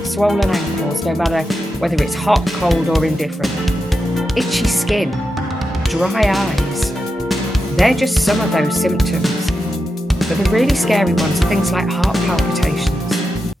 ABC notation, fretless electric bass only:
X:1
M:4/4
L:1/16
Q:"Swing 16ths" 1/4=124
K:Dm
V:1 name="Fretless electric bass" clef=bass
E,,3 G,, z E,, E,2 E,,2 z4 ^C,,2 | D,,3 F,, z D,, D,2 D,,2 z2 D,,2 A,,,2 | B,,,3 B,,, z B,,, B,,2 C,2 C,,2 D,, z C,, D,, | [K:Cdor] C,,2 z C,, C,,2 z2 C,2 z C,, C,,2 ^C,,2 |
D,,2 z D,, D,,2 z2 F,,2 D,,2 z2 E,,2- | E,,2 z E,, E,,2 z2 E,2 z F,, G,,,2 B,,,2 | B,,,2 z B,,, B,,,2 z2 C,,2 B,,,2 z2 A,,,2 |]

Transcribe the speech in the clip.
swollen ankles, no matter whether it's hot, cold, or indifferent, itchy skin, dry eyes. They're just some of those symptoms. But the really scary ones are things like heart palpitations.